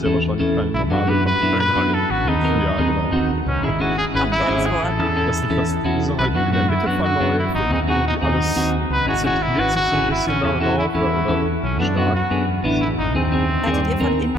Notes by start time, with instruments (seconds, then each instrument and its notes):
0.04 fingered electric bass E2, clean electric guitar C#4 E4 A4
0.39 fingered electric bass E2, clean electric guitar C#4 E4 A4
0.74 fingered electric bass B1, trumpet E4
0.90 fingered electric bass F#2, clean electric guitar B3 D4 F#4, trumpet F#4
1.07 clean electric guitar B3 D4 F#4, trumpet B4
1.27 trumpet B4
1.41 fingered electric bass F#2, clean electric guitar B3 D4 E4
1.60 trumpet B4
1.75 fingered electric bass F#2, clean electric guitar B3 D4 F#4
1.94 trumpet A4
2.10 fingered electric bass G#1, trumpet F#4
2.27 fingered electric bass D#2, clean electric guitar C4 D#4 G#4, trumpet D#4
2.44 clean electric guitar C4 D#4 A#4
2.78 fingered electric bass D#2, clean electric guitar C4 D#4 G#4
3.12 fingered electric bass D#2, clean electric guitar C4 D#4 F#4
3.46 fingered electric bass C#2, trumpet C#4
3.63 fingered electric bass G#1, clean electric guitar C#4 E4 G#4, trumpet E4
3.80 clean electric guitar C#4 E4 G#4, trumpet F#4
3.98 trumpet G#4
4.14 fingered electric bass G#1, clean electric guitar C#4 E4 G#4, trumpet B4
4.32 trumpet E4
4.48 fingered electric bass G#1, clean electric guitar C#4 E4 G#4
4.66 trumpet G#4
4.83 fingered electric bass A1, trumpet A4
4.99 fingered electric bass E2, clean electric guitar C#4 E4 A4
5.16 clean electric guitar C#4 E4 A4
5.50 fingered electric bass E2, clean electric guitar C#4 E4 A4
5.84 fingered electric bass E2, clean electric guitar C#4 E4 F#4
6.19 fingered electric bass B1, trumpet B4
6.35 fingered electric bass F#2, clean electric guitar B3 D4 F#4, trumpet F#4
6.53 clean electric guitar B3 D4 F#4, trumpet F#4
6.70 trumpet E4
6.86 fingered electric bass F#2, clean electric guitar B3 D4 F#4, trumpet F#4
7.04 trumpet F#4
7.20 fingered electric bass F#2, clean electric guitar B3 D4 F#4
7.38 trumpet E4
7.55 fingered electric bass G#1, trumpet D#4
7.71 fingered electric bass D#2, clean electric guitar C4 D#4 G#4, trumpet D#4
7.87 clean electric guitar C4 D#4 G#4, trumpet F#4
8.08 trumpet D#4
8.21 fingered electric bass D#2, clean electric guitar C4 D#4 G#4, trumpet D#4
8.56 fingered electric bass D#2, clean electric guitar C4 D#4 F#4
8.90 fingered electric bass C#2, trumpet B4
9.07 fingered electric bass G#1, clean electric guitar C#4 E4 G#4, trumpet F#4
9.24 clean electric guitar C#4 E4 G#4, trumpet F#4
9.42 trumpet E4
9.57 fingered electric bass G#1, clean electric guitar C#4 E4 B4, trumpet F#4
9.76 trumpet F#4
9.92 fingered electric bass G#1, clean electric guitar C#4 E4 G#4
10.11 trumpet E4
10.27 fingered electric bass A1, trumpet C#4
10.43 fingered electric bass E2, clean electric guitar C#4 E4 A4, trumpet C#4
10.60 clean electric guitar C#4 E4 A4, trumpet F#4
10.79 trumpet E4
10.94 fingered electric bass E2, clean electric guitar C#4 E4 A4, trumpet E4
11.28 fingered electric bass E2, clean electric guitar C#4 E4 A4
11.63 fingered electric bass B1, trumpet C#4
11.79 fingered electric bass F#2, clean electric guitar B3 D4 F#4, trumpet D4
11.96 clean electric guitar B3 D4 F#4, trumpet F#4
12.15 trumpet F#4
12.30 fingered electric bass F#2, clean electric guitar B3 D4 G#4
12.64 fingered electric bass A1, clean electric guitar B3 D4 E4
12.81 trumpet E4
12.98 fingered electric bass G#1, trumpet D#4
13.15 fingered electric bass D#2, clean electric guitar C4 D#4 G#4, trumpet C4
13.32 clean electric guitar C4 D#4 G#4
13.66 fingered electric bass D#2, clean electric guitar C4 D#4 G#4
14.00 fingered electric bass D#2, clean electric guitar C4 D#4 A#4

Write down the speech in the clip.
ja wahrscheinlich keine normale Fabrik. Höllenhalle. Ja, genau. Auch ein geiles Äh, Wort. dass, dass die so halt in der Mitte verläuft und irgendwie alles zentriert sich so ein bisschen darauf oder, oder stark. Ein bisschen, ja. Haltet ihr ähm, von in